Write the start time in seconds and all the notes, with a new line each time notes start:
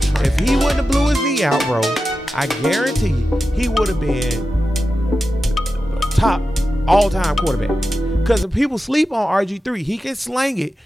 Already playing: E4
0.02 G1, open hi-hat, shekere
0.07 B4
0.16 finger snap, shekere
0.25 kick, closed hi-hat, shekere
0.38 E1, finger snap
0.47 E1 D4 F#4 G4 B4, open hi-hat, shekere
0.61 E5, closed hi-hat, shekere
0.70 E5, kick, snare, closed hi-hat, shekere
0.92 A1 A4 D6, finger snap, open hi-hat, shekere
1.06 shekere
1.15 C6, closed hi-hat, shekere
1.34 C6, open hi-hat, shekere
1.51 C4 E4 G4 A4 A5, shekere
1.60 A5, snare, closed hi-hat, shekere
1.83 D#4 D#5, open hi-hat, shekere
1.96 F#5, finger snap, snare, shekere
2.05 F#5, closed hi-hat, shekere
2.28 finger snap, open hi-hat, shekere
2.41 closed hi-hat, shekere
2.50 snare, closed hi-hat, shekere
2.64 C#4 F4 F#4 A#4, closed hi-hat
2.73 open hi-hat, shekere
2.87 closed hi-hat, shekere
2.96 E1 G3 D4 E4 B4 F#5, closed hi-hat, sub drop
3.32 D4 F#4 G4 B4
3.41 closed hi-hat
3.63 closed hi-hat
3.67 B4
3.77 high woodblock
3.86 closed hi-hat
4.08 D4 F#4 G4 B4
4.22 closed hi-hat
4.31 closed hi-hat
4.53 A1 C4 E4 A4
4.76 closed hi-hat
5.12 C4 E4 G4 A4
5.21 closed hi-hat
5.44 D#1 C#4 D#4 A#4 F5, closed hi-hat
5.57 high woodblock
5.66 closed hi-hat
6.02 closed hi-hat, high woodblock
6.11 closed hi-hat
6.25 C#4 F4 F#4 A#4
6.56 E1 G3 D4 E4 B4, closed hi-hat
6.92 D4 F#4 G4 B4
7.01 closed hi-hat
7.23 B4, closed hi-hat
7.38 high woodblock
7.47 closed hi-hat
7.69 D4 F#4 G4 B4
7.83 closed hi-hat
7.92 closed hi-hat
8.14 A1 C4 E4 G4 A4
8.37 closed hi-hat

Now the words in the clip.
If he wouldn't have blew his knee out, bro, I guarantee he would have been top all time quarterback. Because if people sleep on RG three, he can slang it.